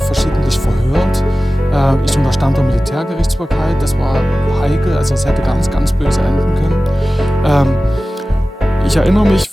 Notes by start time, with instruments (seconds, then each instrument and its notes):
Already playing: fingered electric bass F#1
0.00 upright piano C#5
0.16 fingered electric bass E1, upright piano F#3 A3 C#4 E4 A4
0.32 fingered electric bass F#1
0.64 fingered electric bass F1
0.94 fingered electric bass F#1, upright piano F#3 A3 C#4 E4 A4
1.26 upright piano A4
1.58 upright piano B4
1.76 upright piano C#5
1.92 upright piano A4
2.08 upright piano F#3 A3 C#4 E4 A4
2.54 upright piano C#5
2.73 fingered electric bass A1
2.87 upright piano A4
3.19 fingered electric bass E1
3.50 fingered electric bass F#1, upright piano F#3 A3 C#4 E4 A4
3.81 upright piano A4
4.14 upright piano F#3 A3 C#4 E4 A4 B4
4.32 upright piano C#5
4.46 upright piano A4
5.11 upright piano C#5
5.27 fingered electric bass E1, upright piano F#3 A3 C#4 E4 A4
5.42 fingered electric bass F#1
5.74 fingered electric bass F1
6.05 fingered electric bass F#1, upright piano F#3 A3 C#4 E4 A4
6.37 upright piano A4
6.71 upright piano B4
6.86 upright piano C#5
7.01 upright piano A4
7.18 upright piano F#3 A3 C#4 E4 A4
7.66 upright piano C#5
7.83 fingered electric bass A1
7.97 upright piano A4
8.30 fingered electric bass E1
8.61 fingered electric bass F#1, upright piano F#3 A3 C#4 E4 A4
8.92 upright piano A4
9.25 upright piano F#3 A3 C#4 E4 A4 B4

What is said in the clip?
verschiedentlich verhört. Äh, ich unterstand der Militärgerichtsbarkeit, das war heikel, also es hätte ganz, ganz böse enden können. Ähm, ich erinnere mich,